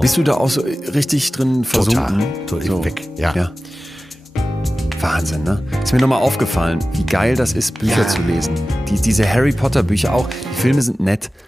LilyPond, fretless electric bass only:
\new Staff \with { instrumentName = "Fretless electric bass" } { \clef bass \time 4/4 \key aes \major \tempo 4 = 111 r1 | r1 | aes,,8. ees,4~ ees,16 c,8 aes,,16 r4 r16 | r8. ees,4~ ees,16 r8 g,16 r16 bes,,8 ees,16 r16 |
des,8. aes,,4~ aes,,16 f,8 des,16 r4 r16 | }